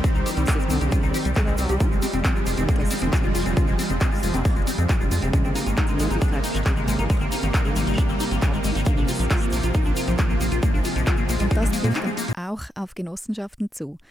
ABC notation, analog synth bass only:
X:1
M:4/4
L:1/16
Q:1/4=136
K:Ablyd
V:1 name="Analog synth bass" clef=bass
z C,, z C,, z2 C,, C,, z C,, z C,, z C,, C,, C,, | z F,,, z F,,, z2 F,,, F,,, z F,,, z F,,, z F,,, F,,, F,,, | z F,,, z F,,, z2 F,,, F,,, z F,,, z F,, z F,,, F,, F,,, | z A,,, z A,,, z2 A,,, A,,, z A,,, z A,,, z A,,, A,,, A,,, |
z A,,, z A,,, z2 A,,, A,,, z A,,, z A,,, z A,,, A,,, A,,, | z B,,, z B,,, z2 B,,, B,,, z B,,, z B,,, z B,,, B,,, B,,, | z B,,, z B,,, z2 B,,, B,,, z B,,, z B,, z4 |]